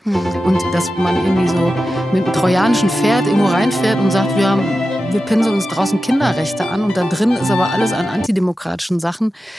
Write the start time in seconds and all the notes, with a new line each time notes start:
0.12 F2 F4 A4 C5
0.25 F2 F4 A4
0.34 F2 C4 F4
0.44 F2 F4 A4
0.54 F2 F4 A4 C6
0.64 F2 C4 F4
0.74 F2 F4 A4
0.85 A5
0.97 G5
1.05 F2 F4 A4
1.15 F2 F4 A4
1.25 F2 C4 F4 F5
1.35 C3 E4 G4 E5
1.45 C3 E4 G4
1.56 C3 C4 E4
1.66 C3 E4 G4
1.75 C3 E4 G4 C5
1.86 C3 C4 E4
1.95 C3 E4 G4
2.26 C3 E4 G4
2.35 C3 E4 G4
2.45 C3 C4 E4
2.55 D3 D4 F4 D5
2.87 F5
2.94 D4 F4 A5
3.35 B3 F4 G5
3.76 C3 C4 G4 E5
4.16 E4
4.37 G5
4.59 E5 F5
4.80 E5
4.91 C5
4.99 B2 D5
5.39 D4 G4 D6
5.70 B5
5.80 D4 G4 A5
6.10 G5
6.19 B2 D5
6.61 F4 G4 D6
6.89 B5
7.01 F4 G4 A5
7.30 G5
7.40 C3 A5
7.80 E4 G4 G5
8.01 F5
8.11 E5
8.20 F2 D4 A4 D5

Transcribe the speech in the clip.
Mhm. Und dass man irgendwie so mit einem trojanischen Pferd irgendwo reinfährt und sagt, wir, haben, wir pinseln uns draußen Kinderrechte an und da drin ist aber alles an antidemokratischen Sachen